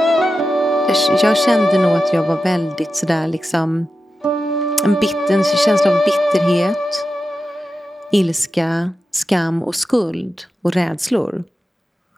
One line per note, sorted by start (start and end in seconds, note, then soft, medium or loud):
0.00 2.02 A3 soft
0.00 1.96 B3 medium
0.00 0.38 D4 medium
0.00 3.39 E4 medium
0.00 0.23 E5 medium
0.18 3.42 F#4 medium
0.18 0.41 F#5 medium
0.38 4.11 D4 medium
0.38 3.18 D5 medium
4.24 8.18 D4 medium
4.24 8.19 D5 medium